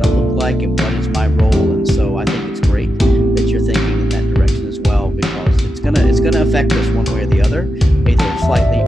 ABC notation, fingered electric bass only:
X:1
M:4/4
L:1/16
Q:"Swing 16ths" 1/4=81
K:Am
V:1 name="Fingered electric bass" clef=bass
B,,,6 D,,2 E,, z ^B,,,2 z2 ^G,,,2 | A,,,6- A,,, G,,, z2 ^F,,,2 z3 ^G,,, | A,,,6 B,,,4 D,,2 z E,, ^G,,,2 |]